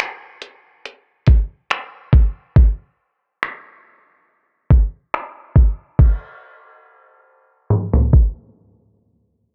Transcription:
0, 0, Header, 1, 2, 480
1, 0, Start_track
1, 0, Tempo, 857143
1, 1434, Time_signature, 4, 2, 24, 8
1, 5347, End_track
2, 0, Start_track
2, 0, Title_t, "Drums"
2, 0, Note_on_c, 9, 26, 101
2, 55, Note_off_c, 9, 26, 0
2, 233, Note_on_c, 9, 42, 66
2, 289, Note_off_c, 9, 42, 0
2, 479, Note_on_c, 9, 42, 70
2, 535, Note_off_c, 9, 42, 0
2, 709, Note_on_c, 9, 42, 70
2, 714, Note_on_c, 9, 36, 87
2, 765, Note_off_c, 9, 42, 0
2, 770, Note_off_c, 9, 36, 0
2, 954, Note_on_c, 9, 42, 59
2, 958, Note_on_c, 9, 26, 106
2, 1010, Note_off_c, 9, 42, 0
2, 1014, Note_off_c, 9, 26, 0
2, 1192, Note_on_c, 9, 36, 90
2, 1248, Note_off_c, 9, 36, 0
2, 1434, Note_on_c, 9, 36, 114
2, 1490, Note_off_c, 9, 36, 0
2, 1920, Note_on_c, 9, 26, 96
2, 1976, Note_off_c, 9, 26, 0
2, 2635, Note_on_c, 9, 36, 84
2, 2691, Note_off_c, 9, 36, 0
2, 2879, Note_on_c, 9, 26, 108
2, 2935, Note_off_c, 9, 26, 0
2, 3112, Note_on_c, 9, 36, 91
2, 3168, Note_off_c, 9, 36, 0
2, 3355, Note_on_c, 9, 36, 93
2, 3355, Note_on_c, 9, 49, 75
2, 3411, Note_off_c, 9, 36, 0
2, 3411, Note_off_c, 9, 49, 0
2, 4314, Note_on_c, 9, 47, 59
2, 4370, Note_off_c, 9, 47, 0
2, 4444, Note_on_c, 9, 43, 71
2, 4500, Note_off_c, 9, 43, 0
2, 4554, Note_on_c, 9, 36, 79
2, 4610, Note_off_c, 9, 36, 0
2, 5347, End_track
0, 0, End_of_file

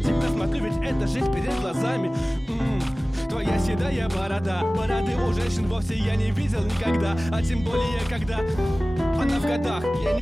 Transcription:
0, 0, Header, 1, 2, 480
1, 0, Start_track
1, 0, Tempo, 849858
1, 26, Time_signature, 4, 2, 24, 8
1, 5751, End_track
2, 0, Start_track
2, 0, Title_t, "Hollow-body jazz guitar"
2, 0, Program_c, 0, 26
2, 22, Note_on_c, 0, 48, 68
2, 27, Note_on_c, 0, 52, 52
2, 27, Note_on_c, 0, 59, 51
2, 34, Note_on_c, 0, 62, 50
2, 37, Note_on_c, 0, 64, 53
2, 336, Note_off_c, 0, 64, 0
2, 343, Note_on_c, 0, 64, 45
2, 501, Note_off_c, 0, 48, 0
2, 508, Note_on_c, 0, 48, 63
2, 665, Note_off_c, 0, 64, 0
2, 685, Note_on_c, 0, 67, 74
2, 823, Note_off_c, 0, 59, 0
2, 830, Note_on_c, 0, 59, 43
2, 833, Note_off_c, 0, 67, 0
2, 836, Note_on_c, 0, 66, 67
2, 975, Note_off_c, 0, 48, 0
2, 982, Note_on_c, 0, 48, 66
2, 992, Note_off_c, 0, 66, 0
2, 996, Note_on_c, 0, 64, 67
2, 1313, Note_off_c, 0, 64, 0
2, 1460, Note_off_c, 0, 48, 0
2, 1466, Note_on_c, 0, 48, 69
2, 1793, Note_on_c, 0, 64, 44
2, 1928, Note_off_c, 0, 48, 0
2, 1929, Note_off_c, 0, 52, 0
2, 1930, Note_off_c, 0, 59, 0
2, 1933, Note_off_c, 0, 62, 0
2, 1949, Note_on_c, 0, 41, 74
2, 1951, Note_off_c, 0, 64, 0
2, 1956, Note_on_c, 0, 53, 58
2, 1958, Note_on_c, 0, 55, 54
2, 1960, Note_on_c, 0, 63, 57
2, 1966, Note_on_c, 0, 67, 53
2, 2423, Note_off_c, 0, 41, 0
2, 2430, Note_on_c, 0, 41, 63
2, 2605, Note_off_c, 0, 67, 0
2, 2607, Note_on_c, 0, 69, 78
2, 2758, Note_off_c, 0, 69, 0
2, 2767, Note_on_c, 0, 67, 80
2, 2901, Note_off_c, 0, 41, 0
2, 2907, Note_on_c, 0, 41, 75
2, 2917, Note_off_c, 0, 67, 0
2, 2926, Note_on_c, 0, 65, 71
2, 3237, Note_off_c, 0, 65, 0
2, 3386, Note_off_c, 0, 41, 0
2, 3388, Note_on_c, 0, 43, 68
2, 3701, Note_off_c, 0, 43, 0
2, 3704, Note_on_c, 0, 41, 69
2, 3852, Note_off_c, 0, 53, 0
2, 3853, Note_off_c, 0, 63, 0
2, 3865, Note_off_c, 0, 41, 0
2, 3869, Note_on_c, 0, 40, 85
2, 3872, Note_off_c, 0, 55, 0
2, 3872, Note_on_c, 0, 59, 58
2, 3876, Note_on_c, 0, 64, 51
2, 3882, Note_on_c, 0, 71, 57
2, 4336, Note_off_c, 0, 40, 0
2, 4343, Note_on_c, 0, 40, 67
2, 4354, Note_off_c, 0, 71, 0
2, 4367, Note_on_c, 0, 71, 86
2, 4733, Note_on_c, 0, 69, 75
2, 4756, Note_off_c, 0, 71, 0
2, 4817, Note_off_c, 0, 40, 0
2, 4819, Note_off_c, 0, 69, 0
2, 4824, Note_on_c, 0, 40, 65
2, 4848, Note_on_c, 0, 67, 75
2, 4971, Note_off_c, 0, 67, 0
2, 4973, Note_on_c, 0, 66, 68
2, 5073, Note_off_c, 0, 64, 0
2, 5080, Note_on_c, 0, 64, 85
2, 5139, Note_off_c, 0, 66, 0
2, 5192, Note_off_c, 0, 64, 0
2, 5201, Note_on_c, 0, 61, 77
2, 5293, Note_off_c, 0, 61, 0
2, 5297, Note_off_c, 0, 40, 0
2, 5304, Note_on_c, 0, 40, 70
2, 5328, Note_on_c, 0, 62, 84
2, 5449, Note_on_c, 0, 66, 69
2, 5477, Note_off_c, 0, 62, 0
2, 5558, Note_on_c, 0, 71, 94
2, 5617, Note_off_c, 0, 66, 0
2, 5671, Note_off_c, 0, 71, 0
2, 5681, Note_on_c, 0, 74, 92
2, 5751, Note_off_c, 0, 40, 0
2, 5751, Note_off_c, 0, 59, 0
2, 5751, Note_off_c, 0, 74, 0
2, 5751, End_track
0, 0, End_of_file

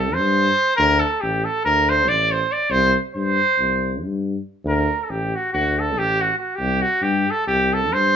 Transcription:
0, 0, Header, 1, 3, 480
1, 0, Start_track
1, 0, Tempo, 500000
1, 7824, End_track
2, 0, Start_track
2, 0, Title_t, "Trumpet"
2, 0, Program_c, 0, 56
2, 0, Note_on_c, 0, 69, 103
2, 131, Note_on_c, 0, 72, 127
2, 145, Note_off_c, 0, 69, 0
2, 722, Note_off_c, 0, 72, 0
2, 728, Note_on_c, 0, 70, 126
2, 956, Note_on_c, 0, 69, 105
2, 970, Note_off_c, 0, 70, 0
2, 1162, Note_on_c, 0, 67, 96
2, 1176, Note_off_c, 0, 69, 0
2, 1388, Note_on_c, 0, 69, 106
2, 1403, Note_off_c, 0, 67, 0
2, 1574, Note_off_c, 0, 69, 0
2, 1580, Note_on_c, 0, 70, 122
2, 1819, Note_on_c, 0, 72, 113
2, 1833, Note_off_c, 0, 70, 0
2, 2002, Note_on_c, 0, 74, 124
2, 2017, Note_off_c, 0, 72, 0
2, 2221, Note_on_c, 0, 72, 105
2, 2236, Note_off_c, 0, 74, 0
2, 2420, Note_on_c, 0, 74, 102
2, 2435, Note_off_c, 0, 72, 0
2, 2599, Note_on_c, 0, 72, 118
2, 2613, Note_off_c, 0, 74, 0
2, 2837, Note_off_c, 0, 72, 0
2, 3023, Note_on_c, 0, 72, 112
2, 3840, Note_off_c, 0, 72, 0
2, 4493, Note_on_c, 0, 70, 94
2, 4834, Note_on_c, 0, 69, 68
2, 4848, Note_off_c, 0, 70, 0
2, 4895, Note_on_c, 0, 67, 82
2, 4910, Note_off_c, 0, 69, 0
2, 5139, Note_on_c, 0, 66, 86
2, 5153, Note_off_c, 0, 67, 0
2, 5303, Note_off_c, 0, 66, 0
2, 5309, Note_on_c, 0, 66, 107
2, 5562, Note_on_c, 0, 69, 97
2, 5576, Note_off_c, 0, 66, 0
2, 5742, Note_on_c, 0, 67, 110
2, 5756, Note_off_c, 0, 69, 0
2, 5960, Note_on_c, 0, 66, 94
2, 5975, Note_off_c, 0, 67, 0
2, 6125, Note_off_c, 0, 66, 0
2, 6131, Note_on_c, 0, 66, 82
2, 6290, Note_on_c, 0, 67, 107
2, 6305, Note_off_c, 0, 66, 0
2, 6544, Note_on_c, 0, 66, 97
2, 6559, Note_off_c, 0, 67, 0
2, 6743, Note_on_c, 0, 67, 93
2, 6757, Note_off_c, 0, 66, 0
2, 7013, Note_on_c, 0, 69, 102
2, 7028, Note_off_c, 0, 67, 0
2, 7164, Note_off_c, 0, 69, 0
2, 7170, Note_on_c, 0, 67, 109
2, 7426, Note_on_c, 0, 69, 111
2, 7440, Note_off_c, 0, 67, 0
2, 7610, Note_on_c, 0, 72, 127
2, 7625, Note_off_c, 0, 69, 0
2, 7824, Note_off_c, 0, 72, 0
2, 7824, End_track
3, 0, Start_track
3, 0, Title_t, "Tuba"
3, 0, Program_c, 1, 58
3, 0, Note_on_c, 1, 36, 97
3, 168, Note_on_c, 1, 43, 104
3, 182, Note_off_c, 1, 36, 0
3, 485, Note_off_c, 1, 43, 0
3, 751, Note_on_c, 1, 38, 126
3, 983, Note_off_c, 1, 38, 0
3, 1174, Note_on_c, 1, 33, 95
3, 1407, Note_off_c, 1, 33, 0
3, 1584, Note_on_c, 1, 38, 104
3, 2014, Note_on_c, 1, 33, 92
3, 2029, Note_off_c, 1, 38, 0
3, 2337, Note_off_c, 1, 33, 0
3, 2592, Note_on_c, 1, 36, 119
3, 2830, Note_off_c, 1, 36, 0
3, 3023, Note_on_c, 1, 43, 90
3, 3260, Note_off_c, 1, 43, 0
3, 3442, Note_on_c, 1, 36, 88
3, 3877, Note_on_c, 1, 43, 92
3, 3891, Note_off_c, 1, 36, 0
3, 4198, Note_off_c, 1, 43, 0
3, 4459, Note_on_c, 1, 38, 127
3, 4694, Note_off_c, 1, 38, 0
3, 4886, Note_on_c, 1, 33, 93
3, 5120, Note_off_c, 1, 33, 0
3, 5315, Note_on_c, 1, 38, 102
3, 5740, Note_on_c, 1, 33, 90
3, 5754, Note_off_c, 1, 38, 0
3, 6059, Note_off_c, 1, 33, 0
3, 6327, Note_on_c, 1, 36, 106
3, 6559, Note_off_c, 1, 36, 0
3, 6736, Note_on_c, 1, 43, 101
3, 6972, Note_off_c, 1, 43, 0
3, 7176, Note_on_c, 1, 36, 102
3, 7607, Note_on_c, 1, 43, 94
3, 7621, Note_off_c, 1, 36, 0
3, 7824, Note_off_c, 1, 43, 0
3, 7824, End_track
0, 0, End_of_file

